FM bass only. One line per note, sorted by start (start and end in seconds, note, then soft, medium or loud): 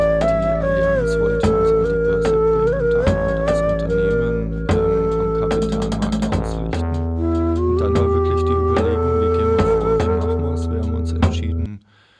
0.00 1.39 A1 loud
1.44 3.03 A1 medium
3.06 4.65 A1 loud
4.69 6.29 A1 medium
6.32 6.71 A1 loud
6.73 8.74 E2 medium
8.77 9.55 E2 medium
9.59 9.98 A1 loud
10.00 11.66 E2 medium